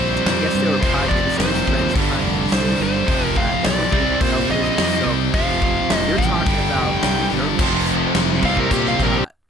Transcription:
0.00 0.20 A#1 medium
0.00 0.23 C3 medium
0.00 0.24 G3 medium
0.00 0.24 C4 loud
0.00 1.91 C4 medium
0.00 1.91 G4 medium
0.00 0.78 C5 medium
0.00 0.81 D5 medium
0.26 0.48 F2 medium
0.26 0.81 C3 medium
0.26 0.81 G3 medium
0.26 0.82 C4 medium
0.26 snare loud
0.26 open hi-hat medium
0.55 0.77 G2 medium
0.80 1.27 F1 loud
0.80 1.65 F2 medium
0.80 1.66 C3 loud
0.80 1.93 F3 medium
0.80 1.08 C5 medium
0.80 kick loud
0.80 open hi-hat medium
0.84 1.66 F3 loud
1.09 1.38 D5 medium
1.09 kick medium
1.38 1.61 F1 medium
1.38 1.91 C5 medium
1.38 snare loud
1.38 open hi-hat medium
1.67 1.90 D#2 medium
1.67 1.93 F2 medium
1.67 1.94 C3 medium
1.67 1.94 F3 medium
1.67 kick medium
1.94 2.18 G1 medium
1.94 2.77 G2 medium
1.94 2.78 D3 medium
1.94 3.07 G3 medium
1.94 2.78 G3 medium
1.94 3.07 D4 medium
1.94 3.07 A4 medium
1.94 kick loud
1.94 open hi-hat medium
2.23 2.45 F1 medium
2.52 2.74 C2 medium
2.52 2.81 C5 medium
2.52 snare loud
2.52 open hi-hat medium
2.79 3.02 G1 medium
2.79 3.07 G2 medium
2.79 3.07 D3 medium
2.79 3.06 G3 medium
2.79 3.27 C5 medium
3.08 3.53 F1 loud
3.08 3.91 F2 loud
3.08 3.91 C3 loud
3.08 3.93 F3 medium
3.08 3.92 F3 loud
3.08 6.44 C4 medium
3.08 6.43 G4 medium
3.08 kick loud
3.08 open hi-hat medium
3.27 3.39 A#4 medium
3.36 3.66 F5 loud
3.36 kick medium
3.64 3.87 B1 medium
3.64 4.21 D5 loud
3.64 snare loud
3.64 open hi-hat medium
3.92 4.15 C2 loud
3.92 4.75 C3 loud
3.92 4.76 G3 loud
3.92 4.76 C4 loud
3.92 5.33 D#5 medium
3.92 kick medium
4.21 4.43 A#2 medium
4.21 4.50 C5 medium
4.21 kick loud
4.21 open hi-hat medium
4.50 4.72 A#1 medium
4.50 5.02 D#5 medium
4.78 5.00 F2 medium
4.78 5.32 C3 medium
4.78 5.33 G3 medium
4.78 5.33 C4 medium
4.78 snare loud
4.78 open hi-hat medium
5.06 5.28 C2 loud
5.33 5.78 F1 loud
5.33 6.16 F2 medium
5.33 6.17 C3 loud
5.33 6.46 F3 medium
5.33 6.16 F3 loud
5.33 5.97 F5 loud
5.33 kick loud
5.33 open hi-hat medium
5.62 kick medium
5.90 6.13 F1 medium
5.90 snare loud
5.90 open hi-hat medium
5.97 6.18 D#5 loud
6.17 6.40 A1 medium
6.17 6.45 F2 medium
6.17 6.45 C3 medium
6.17 6.44 F3 medium
6.17 7.27 G5 loud
6.17 kick medium
6.45 6.69 G1 medium
6.45 7.28 G2 medium
6.45 7.29 D3 medium
6.45 7.58 G3 medium
6.45 7.29 G3 medium
6.45 7.58 D4 medium
6.45 7.58 A4 medium
6.45 kick loud
6.45 open hi-hat medium
6.74 6.96 F1 medium
7.03 7.25 C2 medium
7.03 snare loud
7.03 open hi-hat medium
7.30 7.54 G1 medium
7.30 7.58 G2 medium
7.30 7.58 D3 medium
7.30 7.57 G3 medium
7.58 8.04 F1 loud
7.58 8.41 F2 medium
7.58 8.41 C3 medium
7.58 8.42 F3 medium
7.58 8.43 F3 loud
7.58 8.41 C4 medium
7.58 9.24 G4 medium
7.58 kick loud
7.58 crash loud
7.58 crash medium
7.87 crash medium
8.15 8.37 F1 medium
8.15 snare loud
8.15 crash medium
8.42 8.65 C2 medium
8.42 9.24 C3 medium
8.42 9.24 G3 loud
8.42 9.24 C4 medium
8.42 9.24 C4 loud
8.42 9.24 D5 medium
8.42 8.58 F5 loud
8.42 kick medium
8.42 crash medium
8.57 8.72 A#4 medium
8.57 kick medium
8.71 8.93 A#2 medium
8.71 8.86 G4 medium
8.71 kick loud
8.71 crash medium
8.86 9.00 F5 loud
8.86 snare soft
8.99 9.22 A#1 medium
8.99 9.18 A#4 medium
8.99 kick medium
8.99 crash medium
9.18 9.24 G4 medium

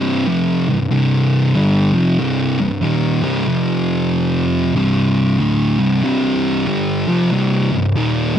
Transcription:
0.00 0.27 C2 medium
0.00 0.27 G2 medium
0.00 0.27 C3 loud
0.27 0.66 F2 loud
0.27 0.66 C3 loud
0.27 0.66 F3 loud
0.68 0.87 C2 medium
0.68 0.87 G2 medium
0.91 1.54 C2 loud
0.91 1.54 G2 loud
0.91 1.55 C3 loud
1.56 1.93 G2 loud
1.56 1.94 D3 loud
1.56 1.94 G3 loud
1.94 2.18 F2 loud
1.94 2.18 C3 loud
1.94 2.19 F3 loud
2.19 2.58 C2 loud
2.19 2.58 G2 loud
2.19 2.58 C3 loud
2.59 2.79 C2 medium
2.59 2.79 G2 medium
2.83 3.22 D#2 medium
2.83 3.22 A#2 medium
2.83 3.22 D#3 loud
3.23 3.47 C2 medium
3.23 3.47 G2 medium
3.23 3.46 C3 loud
3.47 4.74 F2 loud
3.47 4.74 C3 loud
3.47 4.75 F3 loud
4.75 5.38 C2 medium
4.75 5.39 G2 loud
4.75 5.39 C3 loud
5.39 5.78 D2 medium
5.39 5.78 A2 medium
5.39 5.78 D3 loud
5.78 6.02 C2 medium
5.78 6.03 G2 loud
5.78 6.03 C3 loud
6.03 6.66 C2 loud
6.03 6.65 G2 loud
6.03 6.67 C3 loud
6.67 7.06 G2 medium
6.67 7.06 D3 medium
6.67 7.06 G3 loud
7.08 7.31 F2 medium
7.08 7.31 C3 medium
7.08 7.31 F3 loud
7.32 7.70 C2 loud
7.32 7.71 G2 loud
7.32 7.71 C3 loud
7.72 7.91 C2 medium
7.72 7.91 G2 medium
7.96 8.34 D#2 loud
7.96 8.34 A#2 loud
7.96 8.35 D#3 loud
8.36 8.39 C2 medium

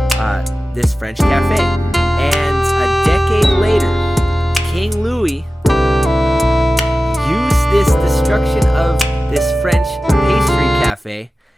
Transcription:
0.00 1.17 B1 medium
0.00 1.17 G3 soft
0.00 0.84 C4 medium
0.00 1.16 C4 medium
0.00 1.18 D4 medium
0.00 1.19 G4 medium
0.00 1.17 B4 soft
0.10 finger snap medium
0.10 closed hi-hat medium
0.46 closed hi-hat soft
0.83 kick medium
0.83 closed hi-hat soft
1.19 1.91 F1 medium
1.19 3.38 F3 medium
1.19 3.39 C4 soft
1.19 3.39 D4 soft
1.19 1.56 D4 medium
1.19 3.40 G4 medium
1.19 kick medium
1.19 closed hi-hat medium
1.24 3.41 G#3 medium
1.57 1.75 F4 medium
1.57 closed hi-hat soft
1.94 3.03 E1 medium
1.94 2.29 F4 medium
1.94 closed hi-hat soft
2.31 3.45 G4 loud
2.31 finger snap loud
2.31 closed hi-hat medium
2.69 closed hi-hat soft
3.05 3.40 E1 medium
3.05 kick medium
3.05 closed hi-hat soft
3.41 4.14 F1 medium
3.41 5.60 F3 medium
3.41 5.61 C4 soft
3.41 5.62 D4 soft
3.41 4.92 F4 medium
3.41 5.62 G4 medium
3.41 kick medium
3.41 closed hi-hat medium
3.46 5.63 G#4 medium
3.80 closed hi-hat soft
4.17 5.62 E1 medium
4.17 kick medium
4.17 closed hi-hat soft
4.55 finger snap medium
4.55 closed hi-hat medium
4.92 closed hi-hat soft
5.28 closed hi-hat soft
5.65 6.36 C2 medium
5.65 7.83 D3 medium
5.65 7.84 C4 medium
5.65 7.85 D4 soft
5.65 kick loud
5.65 closed hi-hat medium
5.69 7.85 E4 soft
5.69 6.07 G4 loud
5.69 7.86 B4 medium
6.03 6.78 E4 loud
6.03 closed hi-hat soft
6.40 7.48 B1 medium
6.40 closed hi-hat medium
6.77 7.19 E4 medium
6.77 finger snap loud
6.77 closed hi-hat medium
7.14 7.91 D4 medium
7.14 closed hi-hat soft
7.50 7.85 B1 medium
7.50 kick medium
7.50 closed hi-hat medium
7.87 8.58 C2 medium
7.87 10.05 D3 medium
7.87 10.06 C4 soft
7.87 9.74 C4 medium
7.87 10.07 D4 soft
7.87 kick medium
7.87 closed hi-hat medium
7.91 10.07 E4 medium
7.91 10.08 B4 medium
8.25 closed hi-hat soft
8.62 10.06 B1 medium
8.62 kick medium
8.62 closed hi-hat soft
8.99 finger snap medium
8.99 closed hi-hat medium
9.36 9.70 D5 medium
9.36 closed hi-hat soft
9.72 10.08 A5 medium
9.72 kick medium
9.72 closed hi-hat soft
10.04 10.90 D3 medium
10.04 10.13 E4 medium
10.09 10.80 C2 medium
10.09 10.90 C4 medium
10.09 10.90 D4 medium
10.09 10.50 D4 medium
10.09 10.90 G4 medium
10.09 10.90 G#4 medium
10.09 kick loud
10.09 closed hi-hat medium
10.47 10.90 F4 loud
10.47 closed hi-hat soft
10.84 10.90 B1 medium
10.84 closed hi-hat soft

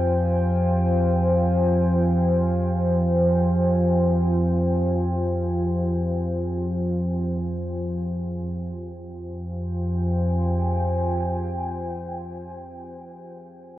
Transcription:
0.00 8.45 F2 medium
0.00 8.44 F3 medium
0.00 8.46 F4 medium
0.00 8.47 C5 medium
0.00 8.47 G5 medium
0.00 8.48 G#5 medium
8.45 12.41 F2 medium
8.45 12.40 F3 medium
8.45 12.42 F4 medium
8.66 12.61 C5 medium
8.85 12.80 G5 medium
9.03 12.98 G#5 medium

